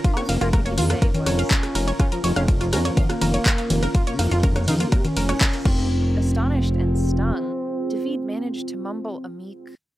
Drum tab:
CC |----------------|----------------|--------------x-|----------------|
RD |x-x-x-x-x-x-x-x-|x-x-x-x-x-x-x-x-|x-x-x-x-x-x-x---|----------------|
HH |xxoxxxoxxxoxxxox|xxoxxxoxxxoxxxox|xxoxxxoxxxoxxx--|----------------|
CP |------------x---|------------x---|------------x---|----------------|
SD |-r--r--r--r--r--|r--r--r--r--r--r|--r--r--r--r----|----------------|
CG |------O--O------|--------O-O---O-|------O--O------|----------------|
BD |o---o---o---o---|o---o---o---o---|o---o---o---o-o-|----------------|

CC |----------------|
RD |----------------|
HH |----------------|
CP |----------------|
SD |----------------|
CG |----------------|
BD |----------------|